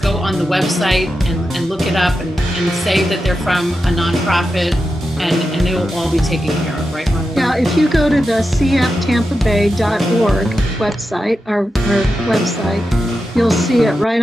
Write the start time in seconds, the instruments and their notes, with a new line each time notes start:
0.03 picked electric bass F2, kick, closed hi-hat
0.33 picked electric bass D3, closed hi-hat
0.62 snare, closed hi-hat
0.77 picked electric bass F3
0.91 kick, closed hi-hat
1.07 picked electric bass D2
1.21 picked electric bass C2, kick, closed hi-hat
1.36 picked electric bass E2
1.50 picked electric bass C3, closed hi-hat
1.78 picked electric bass E2, snare, closed hi-hat
2.09 kick, closed hi-hat
2.38 picked electric bass F2, kick, crash
2.67 picked electric bass F3, open hi-hat
2.82 picked electric bass F2
2.96 snare, open hi-hat
3.25 kick, open hi-hat
3.41 picked electric bass D2
3.55 open hi-hat
3.70 picked electric bass F2
3.83 kick, open hi-hat
3.99 snare
4.13 snare, open hi-hat
4.29 picked electric bass F2
4.43 open hi-hat
4.72 picked electric bass D#2, kick, open hi-hat
5.01 picked electric bass D#2, open hi-hat
5.17 picked electric bass D#3
5.30 snare, open hi-hat
5.60 kick, open hi-hat
5.76 picked electric bass G2
5.89 open hi-hat
6.04 picked electric bass D#2
6.18 picked electric bass D#2, kick, open hi-hat
6.47 snare, open hi-hat
6.78 picked electric bass D#2, open hi-hat
7.06 picked electric bass F2, kick, open hi-hat
7.36 picked electric bass F3, open hi-hat
7.52 picked electric bass F2
7.65 snare, open hi-hat
7.94 kick, open hi-hat
8.11 picked electric bass D2
8.23 open hi-hat
8.39 picked electric bass F2
8.52 kick, open hi-hat
8.68 snare
8.82 snare, open hi-hat
8.97 picked electric bass F2
9.12 open hi-hat
9.41 picked electric bass F2, kick, open hi-hat
9.71 picked electric bass F2, open hi-hat
9.86 picked electric bass F3
9.99 snare, open hi-hat
10.15 snare
10.29 kick, open hi-hat
10.45 picked electric bass A2
10.58 kick, crash
11.75 picked electric bass A#2, kick, crash
12.05 kick
12.19 picked electric bass A#2
12.33 snare, open hi-hat
12.64 picked electric bass F2
12.91 picked electric bass A#2, kick, open hi-hat
13.07 snare
13.36 picked electric bass F2
13.50 snare, open hi-hat
13.79 picked electric bass D3